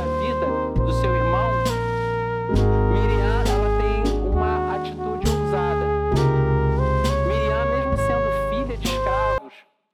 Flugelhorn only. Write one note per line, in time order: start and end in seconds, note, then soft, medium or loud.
0.00 0.73 C5 medium
0.80 1.71 C5 medium
1.70 2.57 A#4 medium
2.57 3.50 A#4 medium
3.48 4.18 G#4 medium
4.36 4.92 F#4 medium
4.98 5.22 F#4 medium
5.21 5.26 G4 medium
5.25 6.18 G#4 medium
6.17 6.80 A#4 medium
6.79 7.11 C5 medium
7.10 7.96 C#5 medium
7.97 8.64 C#5 medium
8.87 9.38 C5 loud